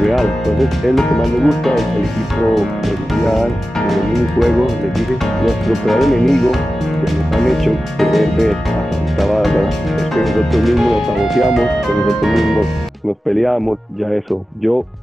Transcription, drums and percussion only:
0.04 high conga
0.18 kick, closed hi-hat
0.44 closed hi-hat
0.57 snare, high conga
0.71 snare, closed hi-hat
0.84 high conga
0.97 kick, closed hi-hat, high conga, low conga
1.24 kick, closed hi-hat
1.37 low conga
1.51 closed hi-hat
1.64 high conga
1.77 snare, closed hi-hat, high conga
1.90 high conga
2.03 open hi-hat, low conga
2.17 low conga
2.30 kick, closed hi-hat
2.57 closed hi-hat
2.70 high conga
2.83 snare, closed hi-hat
2.97 high conga
3.10 kick, open hi-hat, high conga, low conga
3.36 kick, closed hi-hat
3.50 low conga
3.62 closed hi-hat
3.89 snare, closed hi-hat
4.15 closed hi-hat, low conga
4.28 high conga
4.42 kick, closed hi-hat
4.69 closed hi-hat
4.81 high conga
4.95 snare, closed hi-hat
5.08 high conga
5.21 kick, closed hi-hat, high conga, low conga
5.48 kick, closed hi-hat
5.61 snare, low conga
5.75 closed hi-hat
5.88 snare
6.01 snare, closed hi-hat
6.28 open hi-hat, low conga
6.41 high conga
6.54 kick, closed hi-hat
6.81 closed hi-hat
6.94 high conga
7.07 snare, closed hi-hat
7.20 high conga
7.33 kick, open hi-hat, high conga, low conga
7.48 snare
7.60 kick, closed hi-hat
7.86 closed hi-hat
8.13 snare, closed hi-hat
8.39 closed hi-hat, low conga
8.52 high conga
8.66 kick, closed hi-hat
8.92 closed hi-hat
9.06 snare
9.18 snare, closed hi-hat
9.32 high conga
9.45 kick, closed hi-hat, high conga, low conga
9.71 kick, closed hi-hat
9.85 snare, low conga
9.98 closed hi-hat
10.11 high conga
10.24 snare, high conga
10.38 high conga
10.51 snare, low conga
10.63 snare, low conga
10.77 kick, crash
10.90 high conga
11.04 closed hi-hat
11.17 closed hi-hat, high conga
11.30 snare, closed hi-hat
11.43 closed hi-hat
11.56 kick, closed hi-hat, low conga
11.70 closed hi-hat
11.83 closed hi-hat
12.10 closed hi-hat, high conga
12.23 closed hi-hat, high conga
12.36 snare, closed hi-hat
12.62 open hi-hat, low conga

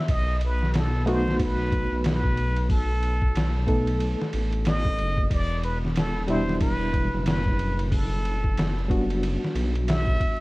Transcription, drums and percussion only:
0.08 kick, ride
0.41 ride
0.63 snare
0.74 snare, ride
1.07 ride
1.28 snare
1.39 kick, ride
1.72 kick, ride
2.04 snare, ride
2.24 kick
2.37 ride
2.56 ride
2.70 kick, open hi-hat
3.03 ride
3.22 kick
3.35 snare, ride
3.68 kick, ride
3.87 ride
4.00 ride
4.22 snare
4.33 ride
4.53 ride
4.65 snare, ride
4.85 kick
4.98 ride
5.18 kick
5.30 kick, ride
5.63 ride
5.85 snare
5.96 snare, ride
6.28 ride
6.49 snare
6.61 kick, ride
6.93 kick, ride
7.26 snare, ride
7.46 kick
7.59 ride
7.79 ride
7.92 kick, open hi-hat
8.25 ride
8.44 kick
8.57 snare, ride
8.90 kick, ride
9.10 ride
9.23 ride
9.44 snare
9.56 ride
9.75 ride
9.88 snare, ride
10.07 kick
10.20 kick, ride

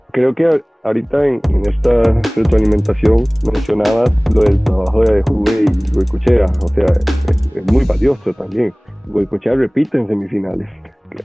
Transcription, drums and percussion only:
1.44 kick, closed hi-hat
1.64 closed hi-hat
1.84 closed hi-hat
2.04 kick, closed hi-hat
2.25 finger snap, snare, closed hi-hat
2.45 kick, closed hi-hat
2.52 closed hi-hat
2.58 closed hi-hat
2.65 closed hi-hat
2.72 closed hi-hat
2.79 closed hi-hat
2.85 closed hi-hat
3.05 kick, closed hi-hat
3.25 closed hi-hat
3.30 closed hi-hat
3.36 closed hi-hat
3.41 closed hi-hat
3.45 closed hi-hat
3.56 snare
3.65 closed hi-hat
3.86 finger snap, snare, closed hi-hat
4.06 kick, closed hi-hat
4.26 kick, closed hi-hat
4.31 closed hi-hat
4.36 closed hi-hat
4.41 closed hi-hat
4.46 kick, closed hi-hat
4.66 kick, closed hi-hat
4.86 closed hi-hat
5.06 closed hi-hat
5.27 kick, closed hi-hat
5.47 finger snap, snare, closed hi-hat
5.67 kick, closed hi-hat
5.74 closed hi-hat
5.81 closed hi-hat
5.87 closed hi-hat
5.94 closed hi-hat
6.01 closed hi-hat
6.07 closed hi-hat
6.27 kick, closed hi-hat
6.48 closed hi-hat
6.54 closed hi-hat
6.61 closed hi-hat
6.67 closed hi-hat
6.88 kick, closed hi-hat
6.95 closed hi-hat
7.01 closed hi-hat
7.08 finger snap, snare, closed hi-hat
7.15 closed hi-hat
7.21 closed hi-hat
7.28 kick, closed hi-hat
7.33 closed hi-hat
7.38 closed hi-hat
7.43 closed hi-hat
7.68 kick, crash

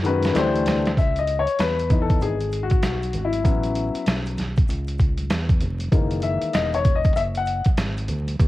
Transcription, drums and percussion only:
0.04 closed hi-hat, maracas
0.23 snare, closed hi-hat, high conga, maracas
0.35 snare, closed hi-hat, high conga, maracas
0.55 closed hi-hat, maracas
0.66 snare, closed hi-hat, low conga, maracas
0.86 snare, closed hi-hat, maracas
0.97 kick, closed hi-hat, maracas
1.16 closed hi-hat, maracas
1.27 closed hi-hat, maracas
1.47 closed hi-hat, maracas
1.59 snare, closed hi-hat, maracas
1.78 closed hi-hat, maracas
1.90 kick, closed hi-hat, low conga, maracas
2.09 kick, closed hi-hat, maracas
2.21 closed hi-hat, maracas
2.40 closed hi-hat, maracas
2.52 closed hi-hat, maracas
2.70 kick, closed hi-hat, high conga, maracas
2.82 snare, closed hi-hat, high conga, maracas
3.02 closed hi-hat, maracas
3.13 closed hi-hat, low conga, maracas
3.33 closed hi-hat, high conga, maracas
3.45 kick, closed hi-hat, maracas
3.63 closed hi-hat, maracas
3.75 closed hi-hat, maracas
3.95 closed hi-hat, maracas
4.06 snare, closed hi-hat, maracas
4.26 closed hi-hat, maracas
4.38 snare, closed hi-hat, low conga, maracas
4.56 kick, closed hi-hat, maracas
4.68 closed hi-hat, maracas
4.87 closed hi-hat, maracas
4.98 kick, closed hi-hat, maracas
5.18 closed hi-hat, high conga, maracas
5.30 snare, closed hi-hat, high conga, maracas
5.49 kick, closed hi-hat, maracas
5.61 closed hi-hat, low conga, maracas
5.80 closed hi-hat, high conga, maracas
5.92 kick, closed hi-hat, maracas
6.11 closed hi-hat, maracas
6.22 closed hi-hat, maracas
6.41 closed hi-hat, maracas
6.53 snare, closed hi-hat, maracas
6.73 closed hi-hat, maracas
6.85 kick, closed hi-hat, low conga, maracas
7.04 kick, closed hi-hat, maracas
7.16 closed hi-hat, maracas
7.35 closed hi-hat, maracas
7.46 closed hi-hat, maracas
7.65 kick, closed hi-hat, high conga, maracas
7.78 snare, closed hi-hat, high conga, maracas
7.97 closed hi-hat, maracas
8.08 closed hi-hat, low conga, maracas
8.28 closed hi-hat, high conga, maracas
8.40 kick, closed hi-hat, maracas

